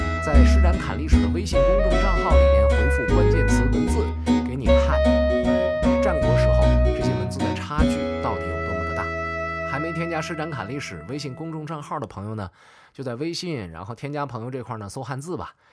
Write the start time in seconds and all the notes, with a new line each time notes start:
Already playing: E2 E3 B3 D#4 G#4 E5
0.33 C#2 E3 B3 D#4 G#4
0.72 D#2 E3 B3 D#4 G#4
1.12 E2 E3 B3 D#4 G#4
1.51 F#1 C#3 E3 A3 C#4 F#4 C#5
1.79 D#5
1.90 C#3 E3 A3 C#4 F#4 E5
2.16 A3 C#4 F#4
2.30 C#2 C#3 E3 A3 C#4 F#4 C#5
2.70 C#3 E3 A3 C#4 F#4 B4
3.08 G#1 D#3 F#3 B3 D#4 G#4
3.33 B4
3.48 D#3 F#3 B3 D#4 G#4
3.73 B3 D#4 G#4
3.87 D#2 D#3 F#3 B3 D#4 G#4
4.26 D#3 F#3 B3 D#4 G#4
4.65 C#2 C#3 F#3 B3 C#4 F#4 C#5
4.92 D#5
5.04 C#3 F#3 B3 C#4 F#4
5.30 B3 C#4 F#4
5.43 D#2 C#3 F#3 B3 C#4 F#4
5.47 D#5
5.82 C#2 C#3 F#3 B3 C#4 F#4 C#5
6.09 D#5
6.21 B1 B2 F#3 A3 D#4 F#4
6.62 B2 F#3 A3 D#4 F#4
6.85 A3 D#4 F#4
6.99 F#2 B2 F#3 A3 D#4 F#4
7.39 B2 F#3 A3 D#4 F#4
7.78 E2 E3 B3 C#4 G#4 E5